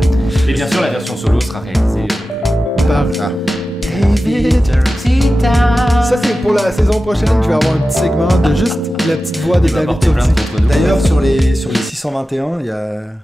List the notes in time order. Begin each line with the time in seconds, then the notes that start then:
Already playing: A1 A2 G3 C4 A4
0.02 kick, closed hi-hat
0.36 kick, closed hi-hat
0.72 snare, closed hi-hat
1.07 closed hi-hat
1.27 A1, kick
1.41 closed hi-hat
1.63 A1
1.75 A1, kick, closed hi-hat
2.10 snare, closed hi-hat
2.30 D5
2.43 A1 G4 E5, closed hi-hat
2.66 E4 C5
2.75 G2 F3 A#3, kick
2.79 G1 C4 A4, closed hi-hat
3.14 closed hi-hat
3.48 snare, closed hi-hat
3.83 closed hi-hat
4.03 G1, kick
4.17 closed hi-hat
4.39 G1
4.51 G1, kick, closed hi-hat
4.73 kick
4.86 snare, closed hi-hat
5.06 kick
5.17 A1 A2 G3
5.21 C4 A4, closed hi-hat
5.54 kick, closed hi-hat
5.77 closed hi-hat
5.87 kick, closed hi-hat
6.23 snare, closed hi-hat
6.58 closed hi-hat
6.78 A1, kick
6.92 closed hi-hat
7.14 A1
7.26 A2, kick, closed hi-hat
7.61 C2, snare, closed hi-hat
7.81 D5
7.94 D2 G4 E5, closed hi-hat
8.17 E4 C5
8.26 G1 G2 F3 A#3, kick
8.30 C4 A4, closed hi-hat
8.66 closed hi-hat
8.99 snare, closed hi-hat
9.34 closed hi-hat
9.54 G1, kick
9.68 closed hi-hat
9.90 G1
10.02 G1, kick, closed hi-hat
10.25 kick
10.37 snare, closed hi-hat
10.58 kick
10.69 A1 A2 G3, closed hi-hat
10.73 C4 A4
11.06 kick, closed hi-hat
11.39 kick, closed hi-hat
11.75 snare, closed hi-hat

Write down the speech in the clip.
Et bien sûr, la version solo sera réalisée euh, par, Par Ah. David Turksita. Ça, c'est pour la saison prochaine. Je vais avoir un petit segment de juste la petite voix de Il va David Turdi. contre nous. D'ailleurs, sur les, sur les 621, il y a,